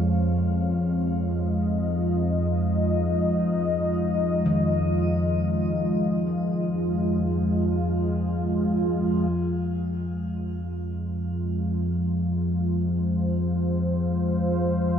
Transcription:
Already playing: synth drone F2 F3, analog synth pad F2 G#3 F4 C#5 F5
1.08 analog synth pad D#5
4.46 kettle gongs D#3
9.32 synth drone F2 F3
12.70 analog synth pad C5
13.66 analog synth pad F5

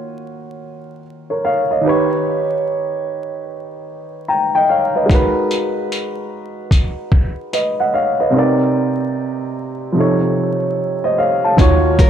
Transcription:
Already playing: upright piano D#3 A#3 F4 F#4 C#5
1.30 upright piano A#4 C#5
1.45 upright piano C#5 F5
1.71 upright piano D#5
1.81 upright piano D#3 D#4
1.85 upright piano G4 B4 C#5
4.28 upright piano G5 A#5
4.55 upright piano D#5 G5
4.69 upright piano C#5 F5
4.95 upright piano B4 D#5
5.06 upright piano G#3 D#4 F#4, kick
5.11 upright piano A#4 B4, closed hi-hat
5.51 closed hi-hat
5.92 closed hi-hat
6.71 kick, closed hi-hat
7.12 kick
7.53 upright piano B4 D#5, closed hi-hat
7.80 upright piano D#5 F#5
7.94 upright piano C#5 F5
8.20 upright piano B4 D#5
8.30 upright piano C3 C4 D#4
8.36 upright piano A#4 D5
9.92 upright piano C3 F3 D#4
9.98 upright piano A4 C#5
11.04 upright piano C5 D#5
11.18 upright piano C#5 F5
11.44 upright piano F5 A5
11.57 upright bass D#2, upright piano D#3 D#4 F4 F#4 C#5, kick, closed hi-hat
11.99 nylon-string guitar A#4, kick, closed hi-hat, shaker

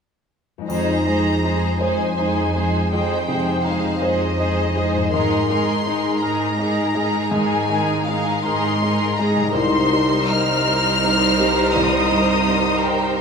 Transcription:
0.58 harp F2 G#3 D#4
0.65 grand piano F2, harp C5
0.69 cello section F2, viola section G#3 D#4, violin section G#4 C5 A#5, triangle
1.05 viola section G#3 D#4, grand piano G#3, violin section G#4 C5
1.43 viola section G#3 D#4, grand piano D#4, violin section G#4 C5
1.79 cello section F2, viola section G#3 D#4, violin section G#4 C5 G#5, grand piano C5
2.15 viola section G#3 D#4, violin section G#4 C5
2.19 grand piano D#4
2.54 viola section G#3 D#4, grand piano G#3, violin section G#4 C5
2.90 cello section F2, grand piano F2, viola section G#3 D#4, violin section G#4 C5 G5
3.26 grand piano C3, viola section G#3 D#4, violin section G#4 C5
3.63 viola section G#3 D#4, grand piano D#4, violin section G#4 C5 F5
3.99 cello section F2, viola section G#3 D#4, violin section G#4 C5 D#5, grand piano C5
4.36 viola section G#3 D#4, grand piano D#4, violin section G#4 C5
4.74 viola section G#3 D#4, grand piano G#3, violin section G#4 C5
4.95 harp G#2
5.00 harp G#3
5.04 harp D#4
5.09 viola section G#3 D#4, violin section G#4 A#4 C6, harp A#4
5.13 cello section G#2, grand piano G#2
5.48 viola section G#3 D#4, grand piano G#3, violin section G#4 A#4
5.85 viola section G#3 D#4, grand piano D#4, violin section G#4 A#4
6.21 cello section G#2, viola section G#3 D#4, violin section G#4 A#4 A#5, grand piano A#4
6.58 viola section G#3 D#4, grand piano D#4, violin section G#4 A#4
6.95 grand piano G#3, viola section G#3 D#4, violin section G#4 A#4
7.31 grand piano G#2, cello section G#2, viola section G#3 D#4, violin section G#4 A#4 G#5
7.69 grand piano D#3, viola section G#3 D#4, violin section G#4 A#4
8.06 viola section G#3 D#4, grand piano D#4, violin section G#4 F5
8.10 violin section A#4
8.43 cello section G#2, viola section G#3 D#4, violin section G#4 A#4 C6, grand piano A#4
8.80 viola section G#3 D#4, grand piano D#4, violin section G#4 A#4
9.16 viola section G#3 D#4, grand piano G#3, violin section G#4 A#5
9.20 violin section A#4
9.36 harp C3
9.41 harp G3
9.45 harp D#4
9.50 cello section C2, harp A#4
9.54 grand piano C2, viola section G3 D#4, violin section A#4 C5 C6
9.93 grand piano G3
10.28 grand piano D#4, violin section F6
10.68 grand piano A#4
11.05 grand piano D#4
11.40 grand piano G3
11.75 grand piano C2, violin section D#6
12.12 grand piano G2
12.48 grand piano D#4
12.84 grand piano A#4, violin section G5

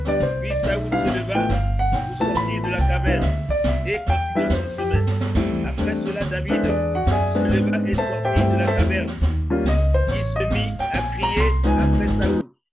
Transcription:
Already playing: upright bass D2
0.05 grand piano G3 B3 D4 G4 D5, snare
0.20 upright bass C2, grand piano C5, brush sweep, snare
0.50 grand piano D5
0.63 upright bass B1, grand piano E5, snare, hi-hat pedal
0.91 grand piano G3 B3 D4 E4 F5
1.06 upright bass A1, snare, hi-hat pedal
1.10 grand piano E5
1.34 grand piano F3 A3 B3 E4 G5
1.49 upright bass G1, grand piano F5, brush sweep, snare
1.79 grand piano F#5
1.92 upright bass B1, grand piano G5, snare
2.20 grand piano F3 A3 B3 E4 A5
2.35 upright bass A1, grand piano B5, snare, hi-hat pedal
2.64 grand piano A5
2.78 upright bass C2, grand piano G5, brush sweep, snare
3.06 grand piano G3 B3 D4 E4 F5, kick
3.19 upright bass D2, grand piano D#5, snare, hi-hat pedal
3.24 grand piano E5
3.49 grand piano D5, muted upright bass stroke, kick
3.64 upright bass C2, grand piano E5, snare, hi-hat pedal
3.92 grand piano F5, muted upright bass stroke
4.07 upright bass E2, grand piano G5, brush sweep, snare
4.35 grand piano G3 B3 D4 E4 E5
4.50 upright bass F2, grand piano C5, snare, hi-hat pedal
4.78 grand piano G4
4.93 upright bass G2, grand piano A4
5.07 snare
5.21 snare
5.35 upright bass F2, grand piano G3 A3 C4 E4, brush sweep, kick, snare, crash
5.50 upright bass E2
5.64 upright bass C2
5.77 upright bass E2, grand piano G3 A3 C4 D4, snare, hi-hat pedal
6.05 snare
6.20 upright bass D2, snare, hi-hat pedal
6.48 grand piano G#3 B3 C4 D4 E4 A4 C5 E5, muted upright bass stroke, snare
6.63 upright bass E2, brush sweep, snare
6.68 grand piano D4 G#4 B4 D5
6.95 grand piano F#4 F#5
7.06 upright bass F#2, snare, hi-hat pedal
7.11 grand piano G#4 D5 E5 G#5
7.34 grand piano G#3 B3 C4 D4, snare
7.49 upright bass G#2, snare
7.92 upright bass A2, brush sweep, snare
7.98 grand piano A4 C5 E5 A5
8.25 grand piano G4 C5 E5 G5
8.36 upright bass G2, grand piano G3 A3 C4 E4, snare, hi-hat pedal
8.40 grand piano G4 C5 E5 G5
8.63 grand piano C5 A5, snare
8.67 grand piano A4 E5
8.78 upright bass E2, grand piano G3 A3 C4 E4, snare, hi-hat pedal
9.07 snare
9.21 upright bass D#2, brush sweep, snare
9.50 grand piano G3 A#3 C#4 F4
9.64 upright bass C#2, snare, hi-hat pedal
9.69 grand piano D#5
9.94 grand piano C5
10.07 upright bass A1, snare
10.11 grand piano C#5
10.36 grand piano D#5
10.50 upright bass G#1, grand piano F5, brush sweep, snare
10.79 grand piano G5, muted upright bass stroke, snare
10.94 upright bass A#1, grand piano G#5, snare, hi-hat pedal
11.21 grand piano A#5, snare
11.36 upright bass C2, grand piano C6, snare, hi-hat pedal
11.63 grand piano F3 G#3 B3 D#4 G#5, snare
11.78 upright bass C#2, brush sweep, snare
11.92 upright bass B1, snare
12.07 upright bass G#1, snare
12.21 upright bass E2, grand piano F3 G#3 B3 D#4, snare, hi-hat pedal

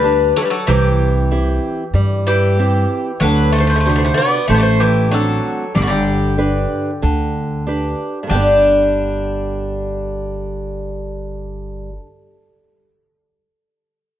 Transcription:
Already playing: upright bass D2, bouzouki G3 B4
0.04 steel-string acoustic guitar D4 G4 B4
0.36 bouzouki F#3 A4
0.42 bouzouki G3 B4
0.50 bouzouki F#3 A4
0.67 upright bass C2, steel-string acoustic guitar C3, bouzouki E3 G4
1.31 steel-string acoustic guitar C4 E4 G4
1.94 upright bass G2, steel-string acoustic guitar G3
2.27 bouzouki E3 G4
2.59 steel-string acoustic guitar C4 E4 G4
3.20 upright bass D2, steel-string acoustic guitar D3, bouzouki F#3 B4
3.52 bouzouki A3 C5
3.58 bouzouki A3 C5
3.67 bouzouki A3 C5
3.76 bouzouki A3 C5
3.80 bouzouki A3
3.86 steel-string acoustic guitar C3 D4 F#4, bouzouki A3 C5
3.91 bouzouki C5
3.95 bouzouki A3 C5
4.04 bouzouki A3 C5
4.14 bouzouki B3 D5
4.48 upright bass A1, bouzouki A3 C5, steel-string acoustic guitar A3
4.54 bouzouki B3 D5
4.60 bouzouki A3 C5
4.80 bouzouki E3 G4
5.11 bouzouki F#3 A4, steel-string acoustic guitar C4 D4 F#4
5.75 upright bass G1, bouzouki D3 G4, steel-string acoustic guitar G3
5.82 bouzouki D3 F#4
5.87 bouzouki D3 G4
6.38 steel-string acoustic guitar D4 G4 B4
7.02 upright bass D2, steel-string acoustic guitar D3
7.67 steel-string acoustic guitar D4 G4 B4
8.23 steel-string acoustic guitar G2
8.27 upright bass G1, steel-string acoustic guitar D3 G3, bouzouki D4 G4
8.35 steel-string acoustic guitar B3
8.39 steel-string acoustic guitar D4

